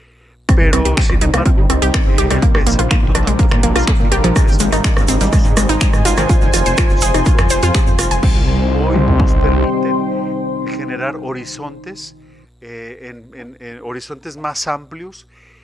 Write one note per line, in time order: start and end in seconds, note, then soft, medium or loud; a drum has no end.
0.49 8.22 C3 medium
0.49 8.22 G3 medium
0.49 0.54 C4 medium
0.49 2.42 D#4 loud
0.49 kick loud
0.49 cross-stick medium
0.49 closed hi-hat medium
0.55 3.20 C5 medium
0.61 0.69 C2 medium
0.73 0.81 C2 loud
0.73 0.79 C4 medium
0.73 cross-stick medium
0.73 closed hi-hat loud
0.85 0.93 C2 medium
0.85 0.89 G4 medium
0.85 closed hi-hat medium
0.96 1.00 C4 medium
0.96 3.17 G5 medium
0.96 finger snap loud
0.96 kick loud
0.96 closed hi-hat medium
1.09 1.18 C2 medium
1.09 cross-stick medium
1.21 1.30 C2 loud
1.21 1.25 D#4 medium
1.21 closed hi-hat loud
1.34 1.42 C2 medium
1.34 1.39 A#3 medium
1.34 3.20 C6 medium
1.34 cross-stick medium
1.34 closed hi-hat medium
1.46 1.51 C4 medium
1.46 kick loud
1.46 closed hi-hat medium
1.58 1.66 G1 medium
1.70 1.78 C2 loud
1.70 1.75 C4 medium
1.70 cross-stick medium
1.70 closed hi-hat loud
1.82 1.90 C2 medium
1.82 1.87 G4 loud
1.82 closed hi-hat medium
1.94 1.97 C4 medium
1.94 finger snap loud
1.94 kick loud
1.94 cross-stick medium
1.94 closed hi-hat medium
2.06 2.14 G1 medium
2.18 2.27 C2 loud
2.18 2.21 G4 loud
2.18 closed hi-hat loud
2.30 2.38 C2 medium
2.30 2.36 G3 loud
2.30 cross-stick medium
2.30 closed hi-hat medium
2.42 2.48 A#3 medium
2.42 4.36 D4 medium
2.42 kick loud
2.42 closed hi-hat medium
2.55 2.63 A#1 medium
2.55 5.13 A#4 medium
2.55 cross-stick medium
2.62 5.13 F5 medium
2.67 2.75 A#1 loud
2.67 2.72 A#3 medium
2.67 closed hi-hat loud
2.79 2.87 A#1 loud
2.79 2.82 F4 medium
2.79 5.13 A#5 medium
2.79 closed hi-hat medium
2.91 2.94 A#3 medium
2.91 finger snap loud
2.91 kick loud
2.91 cross-stick medium
2.91 closed hi-hat medium
3.03 3.11 A#1 medium
3.15 3.23 A#1 loud
3.15 3.18 D4 medium
3.15 cross-stick medium
3.15 closed hi-hat loud
3.27 3.35 A#1 medium
3.27 3.33 G#3 medium
3.27 closed hi-hat medium
3.39 3.45 A#3 medium
3.39 kick loud
3.39 closed hi-hat medium
3.51 3.59 A#2 medium
3.51 finger snap soft
3.51 cross-stick medium
3.63 3.72 A#1 loud
3.63 3.69 A#3 medium
3.63 closed hi-hat loud
3.76 3.84 A#1 medium
3.76 3.81 F4 loud
3.76 cross-stick medium
3.76 closed hi-hat medium
3.87 3.91 A#3 medium
3.87 finger snap loud
3.87 kick loud
3.87 closed hi-hat medium
4.00 4.08 A#2 medium
4.12 4.20 A#1 loud
4.12 4.15 G4 loud
4.12 cross-stick medium
4.12 closed hi-hat loud
4.24 4.32 A#1 medium
4.24 4.29 F3 loud
4.24 closed hi-hat medium
4.36 4.41 G#3 medium
4.36 7.07 D#4 medium
4.36 8.19 C5 medium
4.36 6.28 D#5 medium
4.36 8.19 G#5 medium
4.36 kick loud
4.36 cross-stick medium
4.36 closed hi-hat medium
4.36 shaker medium
4.48 4.56 G#1 medium
4.48 8.23 C5 medium
4.48 shaker soft
4.57 4.68 G#1 loud
4.57 4.66 G#3 medium
4.57 8.23 G#5 medium
4.57 closed hi-hat loud
4.57 shaker loud
4.72 4.80 G#1 loud
4.72 4.76 D#4 medium
4.72 cross-stick medium
4.72 closed hi-hat medium
4.72 shaker soft
4.83 4.88 G#3 medium
4.83 8.23 C6 medium
4.83 finger snap loud
4.83 kick loud
4.83 closed hi-hat medium
4.83 shaker medium
4.97 5.05 G#1 medium
4.97 cross-stick medium
4.97 shaker soft
5.08 5.17 G#1 loud
5.08 5.12 C4 medium
5.08 closed hi-hat loud
5.08 shaker loud
5.21 5.29 G#1 medium
5.21 5.26 G3 medium
5.21 closed hi-hat medium
5.21 shaker soft
5.33 5.38 G#3 medium
5.33 kick loud
5.33 cross-stick medium
5.33 closed hi-hat medium
5.33 shaker medium
5.45 5.53 G#2 medium
5.45 shaker soft
5.57 5.65 G#1 loud
5.57 5.62 G#3 medium
5.57 cross-stick medium
5.57 closed hi-hat loud
5.57 shaker loud
5.69 5.77 G#1 medium
5.69 5.75 D#4 loud
5.69 closed hi-hat medium
5.69 shaker soft
5.81 5.84 G#3 medium
5.81 finger snap loud
5.81 kick loud
5.81 closed hi-hat medium
5.81 shaker medium
5.93 6.01 G#2 medium
5.93 cross-stick medium
5.93 shaker soft
6.05 6.14 G#1 loud
6.05 6.09 F4 loud
6.05 closed hi-hat loud
6.05 shaker loud
6.17 6.26 G#1 medium
6.17 6.23 D#3 loud
6.17 cross-stick medium
6.17 closed hi-hat medium
6.17 shaker soft
6.29 8.23 F4 medium
6.29 8.21 F4 medium
6.29 6.35 F4 medium
6.29 kick loud
6.29 closed hi-hat medium
6.29 shaker medium
6.41 6.50 F1 medium
6.41 shaker soft
6.54 6.62 F1 loud
6.54 6.59 F4 medium
6.54 cross-stick soft
6.54 closed hi-hat loud
6.54 shaker loud
6.66 6.74 F1 loud
6.66 6.69 C5 medium
6.66 closed hi-hat medium
6.66 shaker soft
6.77 6.81 F4 medium
6.77 finger snap loud
6.77 kick loud
6.77 cross-stick medium
6.77 closed hi-hat medium
6.77 shaker medium
6.90 6.98 F1 medium
6.90 shaker soft
7.01 7.10 F1 loud
7.01 7.05 G#4 medium
7.01 closed hi-hat loud
7.01 shaker loud
7.14 7.22 F1 medium
7.14 7.20 D#4 medium
7.14 cross-stick medium
7.14 closed hi-hat medium
7.14 shaker soft
7.26 7.32 F4 medium
7.26 kick loud
7.26 closed hi-hat medium
7.26 shaker medium
7.38 7.47 F2 medium
7.38 finger snap soft
7.38 cross-stick medium
7.38 shaker soft
7.50 7.59 F1 loud
7.50 7.56 C5 medium
7.50 closed hi-hat loud
7.50 shaker loud
7.63 7.71 F2 medium
7.63 7.66 F4 loud
7.63 closed hi-hat medium
7.63 shaker soft
7.75 7.80 G#4 medium
7.75 finger snap loud
7.75 kick loud
7.75 cross-stick medium
7.75 closed hi-hat medium
7.75 shaker medium
7.87 7.95 F2 medium
7.87 shaker soft
7.99 8.07 F1 loud
7.99 8.02 F4 medium
7.99 cross-stick medium
7.99 closed hi-hat loud
7.99 shaker loud
8.11 8.19 F1 medium
8.11 8.14 G#5 medium
8.11 closed hi-hat medium
8.11 shaker soft
8.23 9.64 C2 medium
8.23 11.41 C3 medium
8.23 11.41 G3 medium
8.23 11.41 C4 medium
8.23 8.45 C4 loud
8.23 11.41 D#4 medium
8.23 11.41 C5 medium
8.23 11.41 D#5 medium
8.23 11.41 G5 medium
8.23 kick loud
8.23 crash medium
8.30 11.48 C5 medium
8.38 11.55 G5 medium
8.45 11.62 C6 medium
8.95 mid tom medium
9.08 floor tom medium
9.20 kick medium